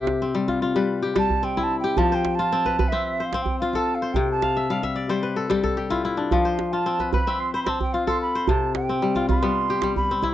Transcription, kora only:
Already playing: C3 C4 F4 G4 A4 C5
0.22 C4
0.35 G3
0.48 F4
0.62 F4
0.76 G3 B4
1.02 G4
1.15 G3
1.43 C4
1.57 E4
1.84 G4
1.98 F3
2.12 C5
2.39 F4
2.52 C4
2.66 B4
2.79 B4
2.92 C4 E5
3.20 C5
3.34 C4
3.62 F4
3.75 A4
4.02 C5
4.16 C3
4.43 F5
4.57 E5
4.70 G3 F5
4.83 E5
4.96 D5
5.09 G3 C5
5.23 B4
5.36 A4
5.50 G3 G4
5.64 A4
5.77 G4
5.90 E4 F4
6.05 E4
6.17 D4
6.32 F3
6.45 C5
6.73 F4
6.86 C4
7.00 B4
7.14 B4
7.27 C4 E5
7.54 C5
7.67 C4
7.94 F4
8.07 A4
8.35 C5
8.49 C3
8.89 C4
9.02 G3
9.16 F4
9.29 F4
9.42 G3 B3
9.70 G4
9.83 G3
10.11 C4
10.23 E4

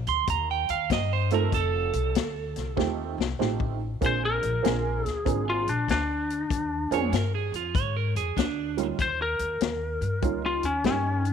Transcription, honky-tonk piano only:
1.31 A3 C4 D#4 F4 A4
2.77 A3 C4 D#4 F4 G4
3.39 A3 C4 D#4 F4 G4
4.01 A#3 C4 D4 F4 G#4
4.63 A#3 C4 D4 F4 G#4
5.25 A#3 C4 D4 F4 G#4
6.91 A#3 C4 D4 F4 G#4
8.77 G3 A#3 C#4 D#4 F4
10.22 G3 A#3 C#4 D#4 F4
10.85 G3 A#3 C#4 D#4 G4

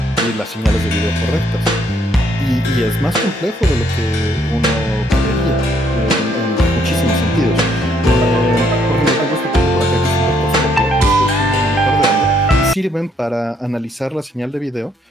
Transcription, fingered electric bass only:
Already playing: C2
0.66 E2
1.38 A1
1.89 G2
2.14 A1
3.63 F1
4.37 D2
4.87 B1
5.12 C2
6.60 E2
7.33 A1
7.83 E2
8.07 A1
9.55 F1
10.28 D2
10.77 C2
11.02 G1
12.23 G1
12.50 C2

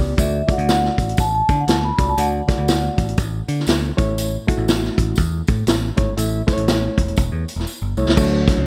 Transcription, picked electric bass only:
0.00 C#2
0.18 D2
0.58 D2
0.98 A1
1.18 A1
1.49 D3
1.68 D2
1.98 C#2
2.18 D2
2.58 D2
2.98 A1
3.18 A1
3.48 D3
3.67 D2
3.98 A1
4.58 A1
4.98 A1
5.18 E2
5.49 A2
5.67 A1
5.98 G#1
6.18 A1
6.57 A1
6.98 E1
7.18 E1
7.32 E2
7.56 E1
7.82 G1
7.97 C2
8.08 C#2
8.17 D2
8.57 C#2

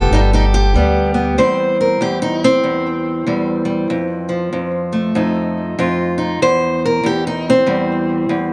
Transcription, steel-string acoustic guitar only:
Already playing: G3 B3 G4 A4
0.13 G3 D#4 G4
0.33 D#4 G4
0.54 G4
0.76 G3 B3
1.14 B3
1.38 E2 G3 C4 C5
1.81 A#4
2.01 E2 G4
2.22 D#4
2.44 C4
2.64 E2
3.27 E2 G3
3.65 G3
3.90 F2
4.29 F3
4.53 F2
4.93 A3
5.15 F2 D#4
5.79 F2 F4
6.18 D#4
6.42 E2 C5
6.86 A#4
7.04 E2 G4
7.27 D#4
7.50 C4
7.66 E2 G3
8.29 E2

